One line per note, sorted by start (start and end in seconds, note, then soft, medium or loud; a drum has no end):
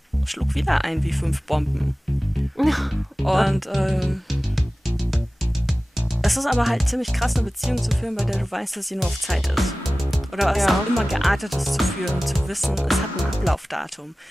0.13 0.24 C#2 loud
0.13 closed hi-hat medium
0.41 0.52 C#2 medium
0.41 closed hi-hat medium
0.55 0.66 C#2 medium
0.55 closed hi-hat medium
0.69 0.79 G#1 medium
0.69 closed hi-hat medium
0.97 1.07 C#2 medium
0.97 closed hi-hat medium
1.11 1.21 C#2 medium
1.11 closed hi-hat medium
1.24 1.35 C#2 medium
1.24 closed hi-hat medium
1.52 1.63 C#2 medium
1.52 closed hi-hat medium
1.66 1.77 C#2 medium
1.66 closed hi-hat soft
1.80 1.91 C#2 loud
1.80 closed hi-hat medium
2.08 2.19 C#2 medium
2.08 closed hi-hat medium
2.22 2.32 G#1 medium
2.22 closed hi-hat medium
2.36 2.46 C#2 medium
2.36 closed hi-hat medium
2.63 2.74 C#2 medium
2.63 closed hi-hat medium
2.77 2.88 C#2 medium
2.77 closed hi-hat medium
2.91 3.02 G#1 loud
2.91 closed hi-hat medium
3.19 3.30 C#2 medium
3.19 closed hi-hat medium
3.33 3.43 C#2 medium
3.33 closed hi-hat soft
3.47 3.57 C#2 loud
3.47 closed hi-hat medium
3.74 3.85 C#2 medium
3.74 closed hi-hat medium
3.88 3.99 C#2 medium
3.88 closed hi-hat soft
4.02 4.13 C#2 medium
4.02 closed hi-hat medium
4.30 4.41 C#2 medium
4.30 closed hi-hat medium
4.44 4.55 G#1 medium
4.44 closed hi-hat medium
4.58 4.68 A#1 loud
4.58 kick loud
4.58 closed hi-hat medium
4.86 4.96 A#1 medium
4.86 closed hi-hat medium
4.99 5.10 A#1 medium
4.99 closed hi-hat medium
5.13 5.24 A#2 medium
5.13 kick loud
5.13 closed hi-hat medium
5.41 5.52 A#1 medium
5.41 closed hi-hat medium
5.55 5.66 A#1 medium
5.55 closed hi-hat soft
5.69 5.79 A#1 loud
5.69 kick loud
5.69 closed hi-hat medium
5.97 6.07 A#1 loud
5.97 closed hi-hat medium
6.11 6.21 A#1 medium
6.11 closed hi-hat medium
6.25 6.35 A#1 medium
6.25 kick loud
6.25 closed hi-hat medium
6.52 6.63 A#1 medium
6.52 closed hi-hat medium
6.66 6.77 A#2 medium
6.66 closed hi-hat medium
6.80 6.91 A#1 loud
6.80 kick loud
6.80 closed hi-hat medium
7.08 7.18 A#1 medium
7.08 closed hi-hat medium
7.22 7.32 A#1 medium
7.22 closed hi-hat medium
7.36 7.46 A#2 loud
7.36 kick loud
7.36 closed hi-hat medium
7.63 7.74 A#1 loud
7.63 closed hi-hat medium
7.77 7.88 A#1 medium
7.77 closed hi-hat soft
7.91 8.02 A#1 loud
7.91 kick loud
7.91 closed hi-hat medium
8.19 8.30 A#1 loud
8.19 closed hi-hat medium
8.33 8.44 A#1 medium
8.33 closed hi-hat soft
9.02 9.13 C#2 loud
9.02 kick loud
9.02 closed hi-hat medium
9.02 crash medium
9.30 9.41 C#2 medium
9.30 closed hi-hat medium
9.44 9.55 C#2 medium
9.44 closed hi-hat medium
9.58 9.68 G#1 loud
9.58 kick loud
9.58 snare loud
9.58 closed hi-hat medium
9.86 9.96 C#2 medium
9.86 closed hi-hat medium
9.99 10.10 C#2 medium
9.99 closed hi-hat medium
10.13 10.24 C#2 loud
10.13 kick loud
10.13 closed hi-hat medium
10.41 10.52 C#2 medium
10.41 closed hi-hat medium
10.55 10.66 C#2 medium
10.55 closed hi-hat medium
10.69 10.80 C#2 loud
10.69 kick loud
10.69 snare loud
10.69 closed hi-hat medium
10.97 11.07 C#2 medium
10.97 closed hi-hat medium
11.10 11.21 G#1 medium
11.10 closed hi-hat medium
11.24 11.35 C#2 loud
11.24 kick loud
11.24 closed hi-hat medium
11.52 11.63 C#2 medium
11.52 closed hi-hat medium
11.66 11.77 C#2 medium
11.66 closed hi-hat medium
11.80 11.91 G#1 loud
11.80 kick loud
11.80 snare loud
11.80 closed hi-hat medium
12.08 12.19 C#2 medium
12.08 closed hi-hat medium
12.22 12.32 C#2 medium
12.22 closed hi-hat medium
12.35 12.46 C#2 loud
12.35 kick loud
12.35 closed hi-hat medium
12.63 12.74 C#2 loud
12.63 closed hi-hat medium
12.77 12.88 C#2 medium
12.77 closed hi-hat medium
12.91 13.02 C#2 loud
12.91 kick loud
12.91 snare loud
12.91 closed hi-hat medium
13.19 13.30 C#2 medium
13.19 closed hi-hat medium
13.33 13.43 G#1 medium
13.33 closed hi-hat medium
13.47 13.56 A#1 loud
13.47 kick loud
13.47 closed hi-hat medium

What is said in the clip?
schlug wieder ein wie fünf Bomben. Und ähm, es ist aber halt ziemlich krass, eine Beziehung zu führen, bei der du weißt, dass sie nur auf Zeit ist. Oder was Ja. auch immer geartet ist zu führen und zu wissen, es hat ein Ablaufdatum.